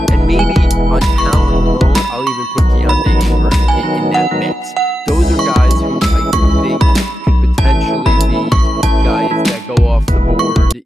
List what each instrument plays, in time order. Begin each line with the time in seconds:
0.08 808-style bass E1, tonewheel organ E3 G#3 B3 E4, kick, closed hi-hat
0.39 synth bell G#5
0.55 808-style bass E1, tonewheel organ E3 G#3 B3 E4, kick
0.71 closed hi-hat
1.01 808-style bass F#1, tonewheel organ E3 G#3 B3 E4, synth bell B5, kick, snare, clap
1.18 synth bell C#6
1.33 808-style bass E1, tonewheel organ E3 G#3 B3 E4, kick, closed hi-hat
1.81 808-style bass E1, tonewheel organ E3 G#3 B3 E4, kick
1.95 synth bell B5, snare, clap, closed hi-hat
2.27 synth bell C#6
2.58 808-style bass B1, tonewheel organ D#3 F#3 B3 D#4, kick, closed hi-hat
2.89 synth bell B5
3.06 808-style bass A1, tonewheel organ D#3 F#3 B3 D#4
3.21 snare, closed hi-hat
3.52 808-style bass B1, tonewheel organ D#3 F#3 B3 D#4, synth bell B5, kick, snare, clap
3.68 synth bell G#5
3.83 tonewheel organ D#3 F#3 B3 D#4
4.14 synth bell F#5
4.31 tonewheel organ D#3 F#3 B3 D#4
4.76 synth bell F#5
5.08 808-style bass C#2, tonewheel organ E3 G#3 C#4 E4, kick, closed hi-hat, crash
5.39 synth bell C#6
5.55 808-style bass B1, tonewheel organ E3 G#3 C#4 E4, kick
5.71 closed hi-hat
6.01 808-style bass C#2, tonewheel organ E3 G#3 C#4 E4, synth bell E6, kick, snare, clap
6.33 808-style bass C#2, tonewheel organ E3 G#3 C#4 E4, synth bell C#6, kick, closed hi-hat
6.81 tonewheel organ E3 G#3 C#4 E4, synth bell B5, kick
6.95 snare, clap, closed hi-hat
7.27 808-style bass B1
7.58 808-style bass A1, tonewheel organ E3 A3 C#4 E4, synth bell A5, kick, closed hi-hat
8.06 808-style bass G#1, tonewheel organ E3 A3 C#4 E4, synth bell B5
8.21 closed hi-hat
8.52 808-style bass A1, tonewheel organ E3 A3 C#4 E4, synth bell C#6, kick
8.83 808-style bass A1, tonewheel organ E3 A3 C#4 E4, synth bell A5, closed hi-hat
9.30 tonewheel organ E3 A3 C#4 E4
9.45 snare, clap, closed hi-hat
9.77 808-style bass G#1, kick
10.08 808-style bass E1, tonewheel organ E3 G#3 B3 E4, kick, closed hi-hat
10.39 synth bell C#6
10.56 808-style bass E1, tonewheel organ E3 G#3 B3 E4, kick